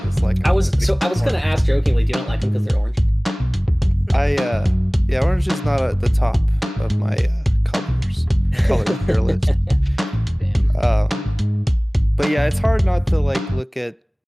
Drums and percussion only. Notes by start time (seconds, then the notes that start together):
0.17 kick, closed hi-hat
0.45 kick, closed hi-hat
0.73 kick, closed hi-hat
1.02 snare, clap, closed hi-hat
1.29 closed hi-hat
1.58 kick, closed hi-hat
1.86 kick, closed hi-hat
2.14 snare, clap, closed hi-hat
2.42 closed hi-hat
2.70 kick, closed hi-hat
2.97 kick, closed hi-hat
3.26 snare, clap, closed hi-hat
3.54 closed hi-hat
3.68 kick
3.82 kick, closed hi-hat
4.10 kick, closed hi-hat
4.38 snare, clap, closed hi-hat
4.66 kick, closed hi-hat
4.94 kick, closed hi-hat
5.22 kick, closed hi-hat
5.50 snare, clap, closed hi-hat
5.78 closed hi-hat
6.06 kick, closed hi-hat
6.34 kick, closed hi-hat
6.62 snare, clap, closed hi-hat
6.90 closed hi-hat
7.18 kick, closed hi-hat
7.46 kick, closed hi-hat
7.74 snare, clap, closed hi-hat
8.02 closed hi-hat
8.30 kick, closed hi-hat
8.59 kick, closed hi-hat
8.87 snare, clap, closed hi-hat
9.14 kick, closed hi-hat
9.43 kick, closed hi-hat
9.70 kick, closed hi-hat
9.99 snare, clap, closed hi-hat
10.27 closed hi-hat
10.55 kick, closed hi-hat
10.83 kick, closed hi-hat
11.11 snare, clap, closed hi-hat
11.39 closed hi-hat
11.67 kick, closed hi-hat
11.95 kick, closed hi-hat
12.23 snare, clap, closed hi-hat
12.51 closed hi-hat
12.65 kick
12.79 kick, closed hi-hat
13.07 kick, closed hi-hat
13.35 snare, clap, closed hi-hat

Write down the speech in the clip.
Is like I was so I was gonna ask jokingly, do you not like them because they're orange? I uh yeah, orange is not at the top of my uh, colors color tier list. Damn. Um, but yeah, it's hard not to like look at